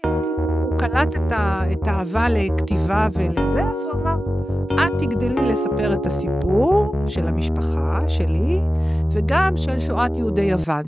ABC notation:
X:1
M:4/4
L:1/16
Q:1/4=135
K:Ebm
V:1 name="Tine electric piano"
[EGB]16- | [EGB]12- [EGB]2 [DGB]2- | [DGB]8- [DGB]2 [DGB]6 | [DFA]16 |
z16 | z16 |]
V:2 name="Analog synth bass" clef=bass
E,,2 z E,, E,,2 E,,2 E,,2 E,,2 E,,2 E,,2 | E,,2 z E,, E,,2 E,,2 E,,2 E,,2 E,,2 G,,,2- | G,,,2 z G,,, G,,,2 G,,,2 G,,,2 G,,,2 G,,,2 G,,,2 | D,,2 z D,, D,,2 D,,2 D,,2 D,,2 D,,2 D,,2 |
E,,16- | E,,16 |]